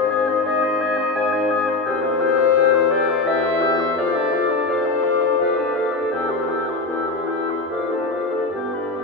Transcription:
0.00 0.37 G#2 medium
0.00 0.12 D#4 soft
0.00 0.48 C5 medium
0.00 0.12 D#5 soft
0.00 0.11 C6 medium
0.10 0.31 C4 soft
0.10 0.30 G#5 medium
0.10 0.29 D#6 medium
0.28 0.46 D#4 soft
0.28 0.44 D#5 medium
0.28 0.45 C6 medium
0.45 1.08 G#2 medium
0.45 0.67 C4 medium
0.45 1.18 D#5 loud
0.45 0.65 G#5 medium
0.45 0.65 D#6 medium
0.63 0.84 D#4 medium
0.63 0.83 D#5 medium
0.63 0.83 C6 medium
0.81 1.01 C4 medium
0.81 0.99 G#5 medium
0.81 1.00 D#6 medium
0.97 1.16 D#4 soft
0.97 1.15 D#5 medium
0.97 1.14 C6 medium
1.15 1.79 G#2 medium
1.15 1.36 C4 medium
1.15 1.35 G#5 medium
1.15 1.52 G#5 medium
1.15 1.34 D#6 medium
1.33 1.53 D#4 medium
1.33 1.53 D#5 medium
1.33 1.51 C6 medium
1.49 1.70 C4 medium
1.49 1.70 G#5 medium
1.49 1.68 D#6 medium
1.67 1.86 D#4 medium
1.67 1.84 D#5 medium
1.67 1.84 C6 soft
1.85 2.48 E2 medium
1.85 2.06 G4 medium
1.85 2.93 C5 loud
1.85 2.05 G5 medium
1.85 2.03 E6 medium
2.02 2.24 E4 medium
2.02 2.22 E5 medium
2.02 2.22 C6 medium
2.20 2.41 G4 medium
2.20 2.40 G5 medium
2.20 2.40 E6 medium
2.38 2.57 E4 medium
2.38 2.56 E5 medium
2.38 2.56 C6 medium
2.56 3.18 E2 medium
2.56 2.75 G4 medium
2.56 2.76 G5 medium
2.56 2.76 E6 medium
2.74 2.94 E4 medium
2.74 2.94 E5 medium
2.74 2.93 C6 medium
2.91 3.11 G4 medium
2.91 3.29 D5 loud
2.91 3.10 G5 medium
2.91 3.11 E6 medium
3.09 3.26 E4 medium
3.09 3.24 E5 medium
3.09 3.27 C6 medium
3.25 3.89 E2 medium
3.25 3.45 G4 medium
3.25 3.97 E5 loud
3.25 3.45 G5 medium
3.25 3.47 E6 medium
3.44 3.63 E4 medium
3.44 3.62 E5 medium
3.44 3.64 C6 medium
3.61 3.81 G4 medium
3.61 3.81 G5 medium
3.61 3.82 E6 medium
3.79 3.96 E4 medium
3.79 3.98 E5 medium
3.79 3.98 C6 medium
3.97 4.60 F2 medium
3.97 4.16 F4 medium
3.97 4.71 D5 loud
3.97 4.18 F5 medium
3.97 4.19 D6 medium
4.15 4.34 D4 medium
4.15 4.34 D5 medium
4.15 4.35 A5 medium
4.32 4.51 F4 medium
4.32 4.52 F5 medium
4.32 4.52 D6 medium
4.50 4.67 D4 medium
4.50 4.69 D5 medium
4.50 4.68 A5 medium
4.68 5.33 F2 medium
4.68 4.88 F4 medium
4.68 5.43 C5 loud
4.68 4.87 F5 medium
4.68 4.88 D6 medium
4.86 5.05 D4 medium
4.86 5.05 D5 medium
4.86 5.05 A5 medium
5.03 5.24 F4 medium
5.03 5.23 F5 medium
5.03 5.23 D6 medium
5.21 5.39 D4 medium
5.21 5.39 D5 medium
5.21 5.39 A5 medium
5.39 5.96 F2 medium
5.39 5.60 F4 medium
5.39 5.79 B4 medium
5.39 5.58 F5 medium
5.39 5.60 D6 medium
5.57 5.78 D4 medium
5.57 5.77 D5 medium
5.57 5.78 A5 medium
5.76 5.96 F4 soft
5.76 6.14 A4 medium
5.76 5.94 F5 medium
5.76 5.96 D6 medium
5.92 6.12 D4 soft
5.92 6.11 D5 medium
5.92 6.13 A5 medium
6.12 6.80 E2 medium
6.12 6.32 G4 medium
6.12 6.90 G4 medium
6.12 6.31 G5 medium
6.12 6.32 E6 medium
6.29 6.51 E4 medium
6.29 6.50 E5 soft
6.29 6.52 C6 medium
6.48 6.71 G4 medium
6.48 6.68 G5 medium
6.48 6.71 E6 medium
6.66 6.88 E4 soft
6.66 6.86 E5 soft
6.66 6.88 C6 soft
6.87 7.61 E2 medium
6.87 7.73 E4 medium
6.87 7.10 G4 soft
6.87 7.09 G5 soft
6.87 7.11 E6 medium
7.07 7.30 E4 soft
7.07 7.29 E5 soft
7.07 7.32 C6 soft
7.27 7.50 G4 soft
7.27 7.51 G5 medium
7.27 7.52 E6 soft
7.49 7.69 E4 soft
7.49 7.70 E5 soft
7.49 7.70 C6 soft
7.69 8.44 F2 medium
7.69 7.93 F4 soft
7.69 7.81 A4 medium
7.69 7.94 F5 soft
7.69 7.94 D6 soft
7.80 7.90 B4 medium
7.89 8.13 D4 soft
7.89 8.00 A4 medium
7.89 8.15 D5 soft
7.93 8.13 A5 soft
7.98 8.09 B4 medium
8.07 8.34 F4 soft
8.07 8.18 A4 medium
8.07 8.33 D6 soft
8.13 8.27 B4 medium
8.13 8.35 F5 soft
8.25 8.55 A4 medium
8.32 8.53 D4 soft
8.32 8.54 D5 soft
8.32 8.53 A5 soft
8.53 9.03 G2 medium
8.53 8.76 B3 soft
8.53 9.03 G4 medium
8.53 8.79 G5 soft
8.53 8.75 D6 soft
8.74 8.98 D4 soft
8.74 9.02 D5 soft
8.74 8.97 B5 soft
8.96 9.03 B3 soft
8.96 9.03 D6 soft
9.00 9.03 G5 soft

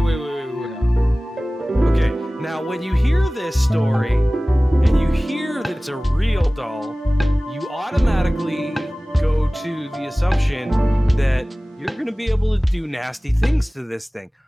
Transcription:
0.00 0.12 G1 loud
0.00 1.30 A#3 medium
0.00 1.70 A#3 medium
0.00 1.32 D4 medium
0.00 1.35 F4 medium
0.00 1.70 F4 medium
0.00 1.28 A4 medium
0.00 1.70 A5 medium
0.81 1.14 A#1 medium
0.96 1.34 G4 soft
0.96 1.33 A#4 medium
1.37 1.59 A4 medium
1.37 1.58 C5 medium
1.60 1.96 A#4 medium
1.60 1.96 D5 medium
1.69 4.79 G3 medium
1.73 2.07 A1 loud
1.73 4.03 B3 medium
1.73 4.82 G4 medium
1.73 4.82 B4 medium
1.73 4.82 B5 loud
1.77 4.05 C4 medium
1.82 4.07 E4 medium
2.92 3.24 B1 medium
3.55 3.67 C2 medium
3.70 4.02 A2 loud
3.70 3.91 E5 medium
3.94 4.08 G5 medium
4.09 4.28 A1 loud
4.09 4.32 G4 soft
4.09 4.31 B4 medium
4.09 4.83 B5 medium
4.33 4.47 E4 medium
4.33 4.47 G4 medium
4.48 4.67 C2 medium
4.48 4.70 D4 medium
4.48 4.69 F#4 medium
4.71 4.88 C#2 medium
4.71 4.88 C4 medium
4.71 4.92 E4 medium
4.81 7.90 F3 medium
4.85 5.18 D1 loud
4.85 7.93 A3 medium
4.85 11.05 D4 medium
4.85 10.66 D5 medium
4.85 10.66 C6 medium
4.85 kick loud
4.85 closed hi-hat medium
4.89 7.95 C4 medium
4.93 7.97 E4 medium
5.27 shaker medium
5.65 cross-stick loud
5.65 closed hi-hat medium
6.03 6.36 F1 medium
6.03 closed hi-hat soft
6.03 shaker soft
6.41 kick loud
6.41 closed hi-hat medium
6.82 shaker soft
7.05 7.37 G1 medium
7.20 cross-stick loud
7.20 closed hi-hat medium
7.60 shaker soft
7.91 10.63 F3 medium
7.95 8.30 D1 loud
7.95 10.65 A3 medium
7.95 kick loud
7.95 closed hi-hat medium
8.00 10.67 C4 medium
8.04 10.69 E3 medium
8.39 shaker medium
8.76 cross-stick loud
8.76 closed hi-hat medium
9.15 9.47 F1 medium
9.15 9.51 D5 medium
9.15 kick medium
9.15 closed hi-hat medium
9.15 shaker medium
9.53 9.89 E5 medium
9.53 closed hi-hat medium
9.93 10.29 F5 medium
9.93 shaker soft
10.16 10.49 G1 medium
10.32 10.68 G5 medium
10.32 cross-stick loud
10.32 closed hi-hat medium
10.65 13.72 F3 medium
10.69 11.36 G1 medium
10.69 13.72 A3 medium
10.69 11.08 A4 medium
10.69 11.08 A5 medium
10.69 11.07 A5 medium
10.69 shaker soft
10.74 13.72 A#3 medium
10.78 13.72 D4 medium
11.09 kick loud
11.09 closed hi-hat medium
11.50 shaker medium
11.88 cross-stick loud
11.88 closed hi-hat medium
12.27 12.59 F1 medium
12.27 closed hi-hat soft
12.27 shaker soft
12.64 kick loud
12.64 closed hi-hat medium
13.05 shaker soft
13.28 13.60 A1 medium
13.43 cross-stick loud
13.43 closed hi-hat medium

